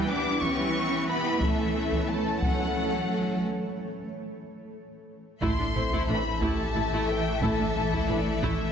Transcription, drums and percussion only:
0.42 taiko medium
1.42 taiko medium
1.92 taiko medium
2.42 taiko medium
5.42 taiko medium
5.92 taiko medium
6.42 taiko medium
7.42 taiko medium
7.92 taiko medium
8.42 taiko medium

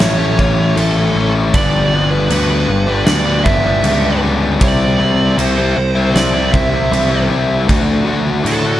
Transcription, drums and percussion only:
0.00 snare loud
0.00 crash medium
0.39 kick medium
0.77 crash medium
1.54 kick loud
1.54 crash medium
2.30 crash medium
3.07 snare loud
3.07 crash medium
3.46 kick medium
3.84 crash medium
4.61 kick loud
4.61 crash medium
5.39 crash medium
6.16 snare loud
6.16 crash medium
6.54 kick medium
6.93 crash medium
7.69 kick loud
7.69 crash medium
8.46 crash medium

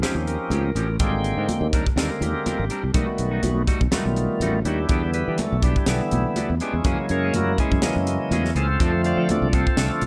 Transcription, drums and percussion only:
0.03 snare loud
0.03 closed hi-hat medium
0.03 muted conga soft
0.03 high conga medium
0.27 closed hi-hat medium
0.27 muted conga soft
0.51 closed hi-hat medium
0.51 high conga medium
0.75 closed hi-hat medium
0.75 muted conga soft
0.99 kick loud
0.99 closed hi-hat medium
0.99 muted conga soft
1.24 closed hi-hat medium
1.49 closed hi-hat medium
1.49 high conga medium
1.73 kick medium
1.73 closed hi-hat medium
1.87 kick medium
1.98 snare loud
1.98 closed hi-hat medium
1.98 muted conga soft
2.22 closed hi-hat medium
2.22 muted conga soft
2.22 high conga medium
2.46 closed hi-hat medium
2.46 high conga medium
2.70 closed hi-hat medium
2.70 muted conga soft
2.94 kick loud
2.94 closed hi-hat medium
2.94 muted conga soft
3.18 closed hi-hat medium
3.43 closed hi-hat medium
3.43 high conga medium
3.67 kick medium
3.67 closed hi-hat medium
3.81 kick medium
3.92 snare loud
3.92 closed hi-hat medium
3.92 muted conga soft
3.92 high conga medium
4.16 closed hi-hat medium
4.16 muted conga soft
4.41 closed hi-hat medium
4.41 high conga medium
4.65 closed hi-hat medium
4.65 muted conga soft
4.89 kick loud
4.89 closed hi-hat medium
4.89 muted conga soft
5.14 closed hi-hat medium
5.38 closed hi-hat medium
5.38 high conga medium
5.62 kick medium
5.62 closed hi-hat medium
5.76 kick medium
5.86 snare loud
5.86 closed hi-hat medium
5.86 muted conga soft
6.11 closed hi-hat medium
6.11 muted conga soft
6.11 high conga medium
6.36 closed hi-hat medium
6.36 high conga medium
6.60 closed hi-hat medium
6.60 muted conga soft
6.84 kick medium
6.84 closed hi-hat medium
6.84 muted conga soft
7.09 closed hi-hat medium
7.34 closed hi-hat medium
7.34 high conga medium
7.58 kick medium
7.58 closed hi-hat medium
7.72 kick medium
7.82 snare loud
7.82 closed hi-hat medium
7.82 muted conga soft
7.82 high conga medium
8.07 closed hi-hat medium
8.07 muted conga soft
8.32 closed hi-hat medium
8.32 high conga medium
8.45 snare soft
8.56 closed hi-hat medium
8.56 muted conga soft
8.80 kick loud
8.80 closed hi-hat medium
8.80 muted conga soft
9.04 closed hi-hat medium
9.29 closed hi-hat medium
9.29 high conga medium
9.53 kick medium
9.53 closed hi-hat medium
9.67 kick medium
9.77 snare loud
9.77 closed hi-hat medium
9.77 muted conga soft
10.01 closed hi-hat medium
10.01 muted conga soft
10.01 high conga medium

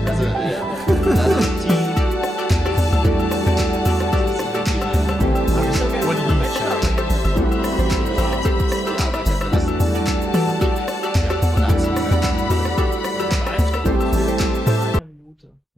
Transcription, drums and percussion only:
0.07 cross-stick loud
0.07 shaker medium
0.22 shaker soft
0.88 kick loud
0.88 shaker medium
1.03 high agogo medium
1.03 shaker medium
1.16 open hi-hat medium
1.16 shaker loud
1.31 shaker medium
1.42 kick medium
1.42 clap loud
1.42 high agogo medium
1.42 shaker medium
1.57 shaker medium
1.69 open hi-hat medium
1.69 high agogo medium
1.69 shaker loud
1.84 shaker medium
1.96 kick loud
1.96 high agogo medium
1.96 shaker medium
2.11 shaker medium
2.23 cross-stick loud
2.23 open hi-hat soft
2.23 shaker medium
2.38 high agogo medium
2.38 shaker soft
2.50 kick loud
2.50 clap medium
2.50 shaker medium
2.66 cross-stick medium
2.66 high agogo medium
2.66 shaker medium
2.78 open hi-hat medium
2.78 shaker medium
2.93 high agogo medium
2.93 shaker medium
3.05 kick loud
3.05 shaker medium
3.19 high agogo medium
3.19 shaker medium
3.31 cross-stick loud
3.31 open hi-hat medium
3.31 shaker loud
3.47 shaker medium
3.58 kick medium
3.58 clap loud
3.58 high agogo medium
3.58 shaker medium
3.73 shaker medium
3.85 open hi-hat medium
3.85 high agogo medium
3.85 shaker loud
4.00 cross-stick loud
4.00 shaker medium
4.13 kick loud
4.13 high agogo medium
4.13 shaker medium
4.27 shaker medium
4.39 cross-stick loud
4.39 open hi-hat medium
4.39 shaker medium
4.54 high agogo medium
4.54 shaker medium
4.66 kick loud
4.66 clap medium
4.66 shaker medium
4.81 cross-stick medium
4.81 high agogo medium
4.81 shaker medium
4.94 open hi-hat medium
4.94 shaker medium
5.08 cross-stick medium
5.08 high agogo medium
5.08 shaker medium
5.20 kick loud
5.20 shaker medium
5.35 high agogo medium
5.35 shaker medium
5.48 open hi-hat medium
5.48 shaker loud
5.63 shaker medium
5.74 kick medium
5.74 clap loud
5.74 high agogo medium
5.74 shaker medium
5.90 shaker medium
6.02 open hi-hat medium
6.02 high agogo medium
6.02 shaker loud
6.17 shaker medium
6.29 kick loud
6.29 high agogo medium
6.29 shaker medium
6.44 shaker medium
6.56 cross-stick loud
6.56 open hi-hat medium
6.56 shaker medium
6.71 high agogo medium
6.71 shaker medium
6.83 kick loud
6.83 clap medium
6.83 shaker medium
6.98 cross-stick loud
6.98 high agogo medium
6.98 shaker medium
7.10 open hi-hat medium
7.10 shaker medium
7.25 high agogo medium
7.25 shaker medium
7.37 kick loud
7.37 shaker medium
7.52 high agogo medium
7.52 shaker medium
7.64 cross-stick loud
7.64 open hi-hat medium
7.64 shaker loud
7.79 shaker medium
7.91 kick medium
7.91 clap loud
7.91 high agogo medium
7.91 shaker medium
8.06 shaker medium
8.18 open hi-hat medium
8.18 high agogo medium
8.18 shaker loud
8.33 cross-stick loud
8.33 shaker medium
8.45 kick loud
8.45 high agogo medium
8.45 shaker medium
8.60 kick loud
8.60 shaker medium
8.72 cross-stick loud
8.72 open hi-hat soft
8.72 shaker medium
8.87 high agogo medium
8.87 shaker medium
8.99 kick loud
8.99 clap medium
8.99 shaker medium
9.14 cross-stick medium
9.14 high agogo medium
9.14 shaker medium
9.26 open hi-hat medium
9.26 shaker medium
9.41 cross-stick medium
9.41 high agogo medium
9.41 shaker medium
9.53 kick loud
9.53 shaker medium
9.68 high agogo medium
9.68 shaker medium
9.80 open hi-hat medium
9.80 shaker loud
9.95 shaker medium
10.07 kick medium
10.07 clap loud
10.07 high agogo medium
10.07 shaker medium
10.22 shaker medium
10.34 open hi-hat medium
10.34 high agogo medium
10.34 shaker loud
10.49 shaker medium
10.61 kick loud
10.61 high agogo medium
10.61 shaker medium
10.76 shaker medium
10.88 cross-stick loud
10.88 open hi-hat medium
10.88 shaker medium
11.03 high agogo medium
11.03 shaker soft
11.15 kick loud
11.15 clap medium
11.15 shaker medium
11.30 cross-stick loud
11.30 high agogo medium
11.30 shaker medium
11.42 open hi-hat medium
11.42 shaker medium
11.57 high agogo medium
11.57 shaker medium
11.69 kick loud
11.69 shaker medium
11.84 high agogo medium
11.84 shaker medium
11.97 cross-stick loud
11.97 open hi-hat medium
11.97 shaker loud
12.12 shaker medium
12.23 kick loud
12.23 clap loud
12.23 high agogo medium
12.23 shaker medium
12.38 shaker medium
12.51 open hi-hat medium
12.51 high agogo medium
12.51 shaker loud
12.65 cross-stick loud
12.65 shaker medium
12.78 kick loud
12.78 high agogo medium
12.78 shaker medium
12.92 shaker medium
13.04 cross-stick loud
13.04 open hi-hat soft
13.04 shaker medium
13.19 high agogo medium
13.19 shaker medium
13.31 kick loud
13.31 clap medium
13.31 shaker medium
13.47 cross-stick loud
13.47 high agogo medium
13.47 shaker medium
13.59 open hi-hat medium
13.59 shaker medium
13.74 cross-stick medium
13.74 high agogo medium
13.74 shaker medium
13.86 kick loud
13.86 shaker medium
14.01 high agogo medium
14.01 shaker medium
14.13 open hi-hat medium
14.13 shaker loud
14.28 shaker medium
14.40 kick medium
14.40 clap loud
14.40 high agogo medium
14.40 shaker medium
14.55 shaker medium
14.67 open hi-hat medium
14.67 high agogo medium
14.67 shaker loud
14.82 shaker medium
14.94 kick loud
14.94 high agogo medium
14.94 shaker medium

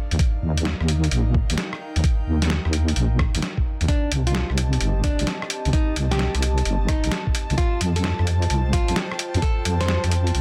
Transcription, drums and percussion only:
0.11 closed hi-hat soft
0.19 kick loud
0.19 closed hi-hat medium
0.57 closed hi-hat medium
0.65 snare loud
0.81 cross-stick soft
0.88 closed hi-hat medium
1.04 closed hi-hat soft
1.11 closed hi-hat medium
1.34 kick medium
1.50 closed hi-hat medium
1.58 snare loud
1.58 closed hi-hat medium
1.73 cross-stick soft
1.96 closed hi-hat soft
2.04 kick loud
2.04 closed hi-hat medium
2.42 snare medium
2.42 closed hi-hat medium
2.50 snare loud
2.65 cross-stick soft
2.73 closed hi-hat medium
2.88 closed hi-hat soft
2.96 closed hi-hat medium
3.19 kick loud
3.19 cross-stick medium
3.35 closed hi-hat medium
3.42 snare loud
3.42 closed hi-hat medium
3.57 kick medium
3.81 closed hi-hat soft
3.88 kick loud
3.88 closed hi-hat medium
4.12 closed hi-hat loud
4.27 closed hi-hat medium
4.35 snare loud
4.50 cross-stick soft
4.58 closed hi-hat loud
4.73 closed hi-hat soft
4.81 closed hi-hat medium
5.04 kick loud
5.04 closed hi-hat loud
5.19 closed hi-hat medium
5.27 snare loud
5.27 closed hi-hat medium
5.42 cross-stick medium
5.50 closed hi-hat loud
5.65 closed hi-hat soft
5.73 kick loud
5.73 closed hi-hat medium
5.96 closed hi-hat loud
6.12 snare medium
6.12 closed hi-hat medium
6.19 snare loud
6.35 cross-stick soft
6.35 closed hi-hat medium
6.42 closed hi-hat loud
6.58 closed hi-hat soft
6.65 closed hi-hat medium
6.88 kick loud
6.88 cross-stick medium
6.88 closed hi-hat loud
7.04 closed hi-hat medium
7.12 snare loud
7.12 closed hi-hat medium
7.27 kick medium
7.35 closed hi-hat loud
7.50 closed hi-hat soft
7.58 kick loud
7.58 closed hi-hat medium
7.81 closed hi-hat loud
7.96 closed hi-hat medium
8.04 snare loud
8.19 cross-stick soft
8.27 closed hi-hat loud
8.42 closed hi-hat soft
8.50 closed hi-hat medium
8.73 kick loud
8.73 closed hi-hat loud
8.88 closed hi-hat medium
8.96 snare loud
8.96 closed hi-hat medium
9.11 cross-stick medium
9.19 closed hi-hat loud
9.34 closed hi-hat soft
9.42 kick loud
9.42 closed hi-hat medium
9.65 closed hi-hat loud
9.81 snare medium
9.81 closed hi-hat medium
9.88 snare loud
10.04 cross-stick soft
10.04 closed hi-hat medium
10.11 closed hi-hat loud
10.27 closed hi-hat soft
10.35 closed hi-hat medium

